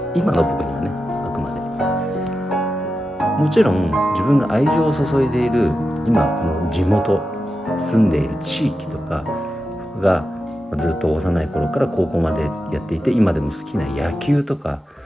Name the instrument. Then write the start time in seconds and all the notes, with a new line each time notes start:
felt piano
Already playing: B1 B2 C#4 F#4 B4 C#5 F#5 G#5
0.02 C#4
0.36 C#2 C#3 G#4 A#4 F5
0.73 A#3
1.09 F4
1.44 A#3
1.79 F#1 F#2 A#4 C#5 F#5
2.15 F#3
2.49 C#4 C#5 G#5
2.85 F#3
3.20 G#1 G#2 D#5 G#5
3.56 G#3
3.92 D#4 D#5 G#5 C6
4.28 G#3
4.66 D#1 D#2 D#5 G5 A#5
5.03 D#3
5.41 A#3
5.79 D#3
6.15 G#1 G#2 C#5 F5 G#5
6.53 G#3
6.91 G#4 C#5 F5 G#5
7.30 G#3
7.65 F1 F2 C5 D#5 A5
8.06 D#3
8.46 C4
8.86 D#3
9.26 A#2 C#5 A#5
9.66 F3
10.03 A#3
10.41 C#4
10.79 A#2 A#4 F#5
11.18 F#3
11.54 A#3 F5
11.93 C#4
12.27 G#2 C5 D#5
12.67 D#3
13.02 C4
13.38 D#4
13.75 A2
14.11 F3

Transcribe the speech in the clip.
今の僕にはねあくまで。もちろん自分が愛情を注いでいる今この地元住んでいる地域とか僕がずっと幼い頃から高校までやっていて今でも好きな野球とか